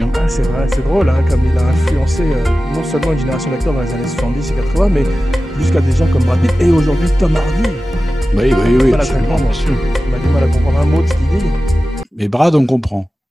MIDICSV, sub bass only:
0, 0, Header, 1, 2, 480
1, 0, Start_track
1, 0, Tempo, 576923
1, 1081, Time_signature, 4, 2, 24, 8
1, 10010, End_track
2, 0, Start_track
2, 0, Title_t, "Sub bass"
2, 0, Program_c, 0, 38
2, 0, Note_on_c, 0, 27, 102
2, 457, Note_off_c, 0, 27, 0
2, 479, Note_on_c, 0, 27, 87
2, 816, Note_off_c, 0, 27, 0
2, 839, Note_on_c, 0, 39, 103
2, 1777, Note_off_c, 0, 39, 0
2, 1799, Note_on_c, 0, 27, 99
2, 2034, Note_off_c, 0, 27, 0
2, 2039, Note_on_c, 0, 39, 95
2, 2146, Note_off_c, 0, 39, 0
2, 3719, Note_on_c, 0, 29, 101
2, 4298, Note_off_c, 0, 29, 0
2, 4320, Note_on_c, 0, 29, 85
2, 4657, Note_off_c, 0, 29, 0
2, 4679, Note_on_c, 0, 41, 101
2, 5617, Note_off_c, 0, 41, 0
2, 5638, Note_on_c, 0, 29, 104
2, 6217, Note_off_c, 0, 29, 0
2, 6241, Note_on_c, 0, 29, 78
2, 6577, Note_off_c, 0, 29, 0
2, 6600, Note_on_c, 0, 27, 90
2, 7538, Note_off_c, 0, 27, 0
2, 7559, Note_on_c, 0, 27, 100
2, 8137, Note_off_c, 0, 27, 0
2, 8162, Note_on_c, 0, 27, 86
2, 8498, Note_off_c, 0, 27, 0
2, 8521, Note_on_c, 0, 39, 105
2, 9458, Note_off_c, 0, 39, 0
2, 9479, Note_on_c, 0, 27, 102
2, 9716, Note_off_c, 0, 27, 0
2, 9721, Note_on_c, 0, 39, 93
2, 9827, Note_off_c, 0, 39, 0
2, 10010, End_track
0, 0, End_of_file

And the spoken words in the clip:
hein. Ah, c'est vrai, c'est drôle, hein, comme il a influencé euh, non seulement une génération d'acteurs dans les années 70 et 80, mais jusqu'à des gens comme Brad Pitt et aujourd'hui Tom Hardy. Oui, oui, oui, absolument, bien sûr. On a du mal à comprendre un mot de ce qu'il dit. Mais Brad, on comprend.